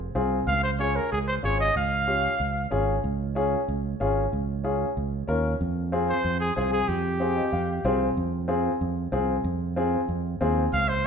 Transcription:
0.15 fingered electric bass C2, upright piano C4 F4 G#4
0.47 fingered electric bass C#2, trumpet F5
0.64 trumpet C5
0.79 upright piano C#4 F4 G#4, trumpet C#5
0.96 trumpet A#4
1.12 fingered electric bass C#2, trumpet G#4
1.28 trumpet C5
1.43 fingered electric bass G#1, upright piano C#4 F4 G#4, trumpet C#5
1.61 trumpet D#5
1.76 fingered electric bass C#2, trumpet F5
2.08 upright piano C#4 F4 G4
2.40 fingered electric bass C#2
2.71 fingered electric bass G#1, upright piano C#4 F4 G#4
3.04 fingered electric bass C#2
3.35 upright piano C#4 F4 G#4
3.68 fingered electric bass C#2
4.00 fingered electric bass G#1, upright piano C#4 F4 G#4
4.33 fingered electric bass C#2
4.64 upright piano C#4 F4 G#4
4.97 fingered electric bass C#2
5.28 fingered electric bass D#2, upright piano C#4 F4 A#4
5.61 fingered electric bass F2
5.92 upright piano C4 F4 G#4
6.09 trumpet C5
6.25 fingered electric bass F2
6.40 trumpet G#4
6.56 fingered electric bass C2, upright piano C4 F4 G#4, trumpet G#4
6.73 trumpet G#4
6.88 fingered electric bass F2, trumpet G4
7.20 upright piano C4 F4 G#4
7.37 upright piano D#5
7.53 fingered electric bass F2, upright piano F5
7.84 fingered electric bass C2, upright piano C4 F4 G#4 G#5
8.17 fingered electric bass F2
8.48 upright piano C4 F4 G#4
8.81 fingered electric bass F2
9.12 fingered electric bass C2, upright piano C4 F4 G#4
9.44 fingered electric bass F2
9.76 upright piano C4 F4 G#4
10.09 fingered electric bass F2
10.41 fingered electric bass D#2, upright piano C4 F4 G#4
10.73 fingered electric bass C#2, trumpet F5
10.89 trumpet C5

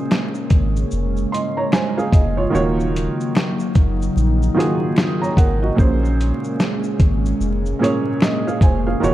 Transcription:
Already playing: felt piano A#2 A#3 C#4 F#4 G#4 C5 D#5, ambient pad C#3 G#3 A#3 C#4
0.11 finger snap, snare, shaker
0.35 shaker
0.50 sub bass G#1, kick, closed hi-hat, shaker
0.77 shaker
0.91 sub bass F1, shaker
1.17 shaker
1.32 felt piano D#5 C6, closed hi-hat, shaker
1.57 felt piano C#5 A#5
1.72 felt piano C5 G#5, finger snap, snare, shaker
1.98 felt piano G#4 F5, shaker
2.12 sub bass F1, felt piano D#5, kick, closed hi-hat, shaker
2.37 felt piano F4 C#5
2.50 sub bass D#1, ambient pad C#3 D#4, felt piano D#3 A#3 F4 F#4
2.55 ambient pad F#3, felt piano C#5, shaker
2.80 shaker
2.96 closed hi-hat, shaker
3.21 shaker
3.35 finger snap, snare, shaker
3.60 shaker
3.75 sub bass F#1, kick, closed hi-hat, shaker
4.02 shaker
4.16 sub bass A#1, shaker
4.43 shaker
4.54 felt piano D#3 A#3 F4 F#4 G#4
4.60 closed hi-hat, shaker
4.96 finger snap, snare, shaker
5.21 felt piano C#5 A#5, shaker
5.37 sub bass G#1, felt piano A#4 F#5, kick, closed hi-hat, shaker
5.62 felt piano F#4 D#5
5.75 sub bass A#1, felt piano A#2 A#3 C#4 G#4, ambient pad C#3 G#3 A#3 C#4, kick
5.79 felt piano C5, shaker
6.05 shaker
6.21 closed hi-hat, shaker
6.44 shaker
6.60 finger snap, snare, shaker
6.84 shaker
7.00 sub bass G#1, kick, closed hi-hat, shaker
7.26 shaker
7.40 sub bass F1, shaker
7.66 shaker
7.79 felt piano A#2 A#3 C#4 G#4 C#5
7.84 closed hi-hat, shaker
8.21 felt piano D#5, finger snap, snare, shaker
8.47 felt piano G#4 F5, shaker
8.61 sub bass F1, felt piano C5 G#5, kick, closed hi-hat, shaker
8.87 felt piano G#4 F5
9.00 sub bass D#1, ambient pad C#3 F#3 D#4, felt piano D#3 A#3 F4 F#4 C#5, shaker

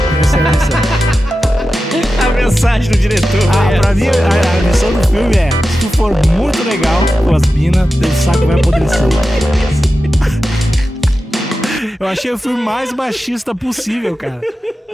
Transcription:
Already playing: ambient pad C3 A3 G4 B4, tonewheel organ C4 E4 G4 B4, synth pluck C5
0.11 fingered electric bass D2
0.23 kick, closed hi-hat
0.53 synth pluck D5, kick, closed hi-hat
0.71 fingered electric bass A1, tonewheel organ C4 E4 G4 B4, closed hi-hat
0.83 synth pluck D5, snare, closed hi-hat
1.01 tonewheel organ C4 E4 G4 B4, closed hi-hat
1.13 kick, closed hi-hat
1.31 synth pluck E5
1.43 wobble bass E1, ambient pad D3 G3 E4, synth pluck E5, kick, closed hi-hat
1.73 snare, closed hi-hat
1.91 cross-stick, closed hi-hat
2.03 wobble bass E1, snare, closed hi-hat
2.21 tonewheel organ D4 E4 G4 B4, closed hi-hat
2.51 fingered electric bass A1
2.57 closed hi-hat
2.63 kick
2.93 kick, closed hi-hat
3.11 fingered electric bass G1, closed hi-hat
3.17 closed hi-hat
3.23 synth pluck D5, snare
3.41 closed hi-hat
3.53 synth pluck A4, closed hi-hat
3.71 fingered electric bass G1, synth pluck A4
3.83 kick, closed hi-hat
4.01 wobble bass E2
4.13 closed hi-hat
4.31 cross-stick, closed hi-hat
4.43 snare, closed hi-hat
4.61 wobble bass A1
4.73 synth pluck B4, kick, snare
4.91 wobble bass A1
5.03 kick, closed hi-hat
5.33 fingered electric bass E1, kick, closed hi-hat
5.51 tonewheel organ D4 E4 G4 B4, closed hi-hat
5.63 snare, closed hi-hat
5.81 closed hi-hat
5.93 kick, closed hi-hat
6.11 wobble bass G1
6.23 wobble bass A1, ambient pad C3 A3 B3 G4, kick, closed hi-hat
6.54 snare, closed hi-hat
6.71 cross-stick, closed hi-hat
6.83 wobble bass A1, snare, closed hi-hat
7.01 tonewheel organ C4 E4 G4 B4
7.07 closed hi-hat
7.31 fingered electric bass D2
7.43 kick, closed hi-hat
7.73 kick, closed hi-hat
7.91 fingered electric bass C2, closed hi-hat
8.03 synth pluck D5, snare, closed hi-hat
8.21 closed hi-hat
8.34 synth pluck A4, closed hi-hat
8.51 fingered electric bass C2, synth pluck A4
8.63 ambient pad C4, kick, closed hi-hat
8.81 wobble bass A1
8.93 closed hi-hat
9.11 cross-stick, closed hi-hat
9.23 snare, closed hi-hat
9.41 wobble bass D2, closed hi-hat
9.53 kick, snare
9.71 fingered electric bass D2
9.83 kick, closed hi-hat
10.13 kick, closed hi-hat
10.31 fingered electric bass A1
10.43 snare, closed hi-hat
10.61 closed hi-hat
10.73 kick, closed hi-hat
11.03 ambient pad D3 G3 B3 E4, kick, closed hi-hat
11.34 snare, closed hi-hat
11.51 cross-stick, closed hi-hat
11.64 snare, closed hi-hat

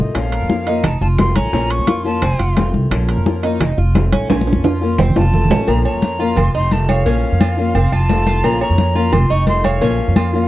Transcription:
Already playing: upright bass A1, steel-string acoustic guitar D#3 A3 C4 F4
0.00 flute D#5
0.15 upright bass A#1, steel-string acoustic guitar F3 A#3 C#4 F4, flute F5, high bongo, high conga, high timbale
0.32 cuban tres A#4, high conga, high timbale
0.41 upright bass F2
0.49 steel-string acoustic guitar F3 A#3 C#4 F4, high bongo, high conga
0.66 steel-string acoustic guitar A#3 C#4 F4, cuban tres D#4, high bongo, high conga, high timbale
0.84 upright bass F1, flute A5, muted steel-string acoustic guitar stroke, high bongo, high conga, low conga, high timbale
1.01 upright bass F1, cuban tres F4, flute A5, high bongo, high conga
1.18 steel-string acoustic guitar D#3 A3 C4 F4, flute C6, high bongo, low bongo, high conga, high timbale, low timbale
1.36 upright bass A1, cuban tres C#4, flute A#5, high bongo, high conga, high timbale
1.53 upright bass A#1, steel-string acoustic guitar F3 A#3 C#4 F4, cuban tres C#4, high bongo, high conga
1.70 flute C#6, high conga, high timbale
1.79 upright bass F2
1.87 steel-string acoustic guitar F3 A#3 C#4 F4, cuban tres F4, high bongo, high conga, high timbale
2.04 steel-string acoustic guitar A#3 C#4 F4, flute A5, high bongo, high conga
2.22 upright bass F1, cuban tres C4, muted steel-string acoustic guitar stroke, high bongo, high conga, high timbale
2.39 upright bass F1, cuban tres F4, high bongo, high conga, high timbale
2.56 steel-string acoustic guitar D#3 A3 C4 F4, high bongo, low bongo, high conga, high timbale
2.74 upright bass C2, high bongo, high conga
2.91 upright bass A#1, steel-string acoustic guitar F3 A#3 C#4 F4, high bongo, high conga, high timbale
3.09 cuban tres A#4, high conga, high timbale
3.17 upright bass F2
3.25 steel-string acoustic guitar F3 A#3 C#4 F4, high bongo, high conga
3.43 steel-string acoustic guitar A#3 C#4 F4, cuban tres D#4, high bongo, high conga, high timbale
3.60 upright bass F1, muted steel-string acoustic guitar stroke, high bongo, high conga, low conga, high timbale
3.78 upright bass F1, cuban tres F4, high bongo, high conga
3.95 steel-string acoustic guitar D#3 A3 C4 F4, high bongo, low bongo, high conga, high timbale, low timbale
4.12 upright bass A1, cuban tres C#4, high bongo, high conga, high timbale
4.29 upright bass A#1, steel-string acoustic guitar F3 A#3 C#4 F4, cuban tres C#4, high bongo, high conga, high timbale
4.41 high conga
4.47 high timbale
4.53 upright bass F2, high conga
4.64 steel-string acoustic guitar F3 A#3 C#4 F4, cuban tres F4, high bongo, low conga, high timbale
4.81 steel-string acoustic guitar A#3 C#4 F4, high bongo
4.98 upright bass F1, cuban tres C4, muted steel-string acoustic guitar stroke, high bongo, low conga, low timbale
5.10 low conga
5.16 upright bass F1, cuban tres F4, flute A5, high bongo, low timbale
5.22 low conga
5.33 steel-string acoustic guitar D#3 A3 C4 F4, low conga
5.45 low conga
5.50 upright bass A1, cuban tres C#4, low bongo, low timbale
5.56 low conga
5.67 upright bass A#1, steel-string acoustic guitar F3 A#3 C#4 F4, flute A#5, cowbell, high conga, low agogo
5.85 cuban tres C#5, flute A#5, high conga, low agogo
5.94 upright bass F2
6.02 steel-string acoustic guitar F3 A#3 C#4 F4, cowbell, high conga
6.19 steel-string acoustic guitar A#3 C#4 F4, cuban tres F4, high conga
6.37 upright bass F1, flute C6, muted steel-string acoustic guitar stroke, cowbell, high conga, low conga, low agogo
6.54 upright bass F1, cuban tres D#4, flute C6, high conga
6.71 steel-string acoustic guitar D#3 A3 C4 F4, flute A5, cowbell, high conga, low agogo
6.89 cuban tres C#5, flute F5, cowbell, high conga, low agogo
7.06 upright bass A#1, steel-string acoustic guitar F3 A#3 C#4 F4, cuban tres C#4, cowbell, high conga
7.24 high conga
7.32 upright bass F2
7.40 steel-string acoustic guitar F3 A#3 C#4 F4, cuban tres F4, cowbell, high conga, low agogo
7.57 steel-string acoustic guitar A#3 C#4 F4, high conga
7.74 upright bass F1, cuban tres C4, muted steel-string acoustic guitar stroke, cowbell, high conga, low agogo
7.92 upright bass F1, cuban tres F4, flute A5, high conga, low agogo
8.09 steel-string acoustic guitar D#3 A3 C4 F4, cowbell, high conga, low timbale, low agogo
8.26 cuban tres F4, cowbell, high conga
8.43 upright bass A#1, steel-string acoustic guitar F3 A#3 C#4 F4, flute A#5, cowbell, high conga, low agogo
8.61 cuban tres C#5, flute A#5, high conga, low agogo
8.70 upright bass F2
8.78 steel-string acoustic guitar F3 A#3 C#4 F4, cowbell, high conga
8.95 steel-string acoustic guitar A#3 C#4 F4, cuban tres F4, high conga
9.12 upright bass F1, flute C6, muted steel-string acoustic guitar stroke, cowbell, high conga, low conga, low agogo
9.30 upright bass F1, cuban tres D#4, flute C#6, high conga
9.46 steel-string acoustic guitar D#3 A3 C4 F4, flute C6, cowbell, high conga, low agogo
9.64 cuban tres C#5, flute F5, cowbell, high conga, low agogo
9.81 upright bass A#1, steel-string acoustic guitar F3 A#3 C#4 F4, cuban tres C#4, cowbell, high conga
9.99 high conga
10.08 upright bass F2
10.16 steel-string acoustic guitar F3 A#3 C#4 F4, cuban tres F4, cowbell, high conga, low agogo
10.33 steel-string acoustic guitar A#3 C#4 F4, high conga

